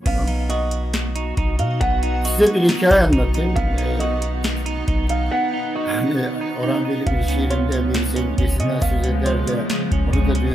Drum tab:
CC |x-------|--------|--------|--------|
HH |xxxxxxxx|xxxxxxxx|xxxxxxxx|--------|
SD |----o---|----o---|----o---|--------|
BD |o-----o-|o----oo-|o-----o-|--------|

CC |--------|--------|
HH |xxxxxxxx|xxxxxxxx|
SD |----o---|----o---|
BD |o-----o-|o----oo-|